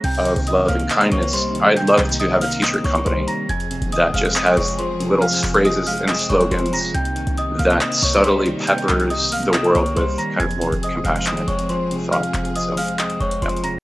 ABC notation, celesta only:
X:1
M:4/4
L:1/8
Q:1/4=139
K:Cphr
V:1 name="Celesta"
[gg']2 [ee'] [ff'] [ee'] [dd'] [cc'] z | [gg']2 [ee'] [ff'] [ee'] [dd'] [cc'] [bb'] | [aa']2 [ee'] [ff'] [ee'] [dd'] [cc'] z | [ff']2 [ee'] [ff'] [ee'] [dd'] [cc'] [bb'] |
[gg']2 [ee'] [ff'] [ee'] [dd'] [cc'] z | [gg']2 [ee'] [ff'] [ee'] [dd'] [cc'] [bb'] | [aa']2 [ee'] [ff'] [ee'] [dd'] [cc'] z | [ff']2 [ee'] [ff'] [ee'] [dd'] [cc'] [bb'] |]